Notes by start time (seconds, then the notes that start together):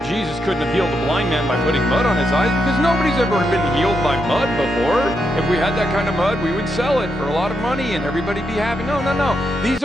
Already playing: A#1 A#2 A#3 D4 G#4
0.59 A#4
1.51 B1 B2 F#3 D#4 F#4 D#5
2.86 C#5
3.30 G#1 G#2 F3 F4 G#4 B4
4.22 A#1 A#2 F3 D4 G#4 A#4
5.15 D#1 D#2 F#3 D#4 F#4 G#4
6.12 F#4
8.97 F#1 F#2 C#4 F#4 A#4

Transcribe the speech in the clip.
Jesus couldn't have healed a blind man by putting mud on his eyes because nobody's ever been healed by mud before. If we had that kind of mud, we would sell it for a lot of money and everybody'd be happy. No, no, no. These